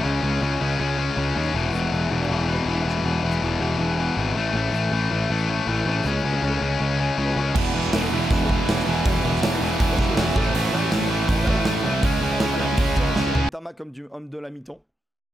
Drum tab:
CC |--------|--------|--------|--------|
HH |--------|--------|--------|--------|
SD |--------|--------|--------|--------|
FT |--------|--------|--------|--------|
BD |--------|--------|--------|--------|

CC |--------|x-------|--------|--------|
HH |--------|--o-o-o-|o-o-o-o-|o-o-o-o-|
SD |--------|--o---o-|--o---o-|--o---o-|
FT |--------|--------|--------|--------|
BD |--------|o---oo--|o---oo-o|----oo--|

CC |--------|
HH |o-o-o---|
SD |--o---o-|
FT |-------o|
BD |o---oo--|